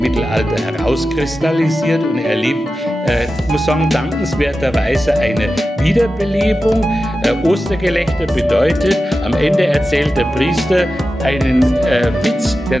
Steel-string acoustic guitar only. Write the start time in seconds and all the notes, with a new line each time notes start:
Already playing: E4
0.16 G#4
0.47 G#4
0.58 F#4
0.79 E4
1.20 C#4
1.41 E4
1.62 D4
1.83 E4
2.14 D4
2.25 F#4
2.45 E4
2.66 D4
2.87 D4
3.08 F#5
3.28 E5
3.49 G#5
3.80 G#5
3.91 F#5
4.12 E5
4.53 C#5
4.74 E5
4.95 D5
5.16 E5
5.47 D5
5.57 F#5
5.78 E5
6.20 D5
6.41 F#5
6.62 E5
6.83 G#5
7.14 G#5
7.24 F#5
7.45 E5
7.87 C#5
8.08 E5
8.28 D5
8.49 E5
8.81 D5
8.91 F#5
9.12 E5
9.33 D5
9.54 D5
9.74 F#5
9.95 E5
10.16 G#5
10.47 G#5
10.58 F#5
10.79 E5
11.20 C#5
11.41 E5
11.62 D5
11.83 E5
12.14 D5
12.24 F#5
12.45 E5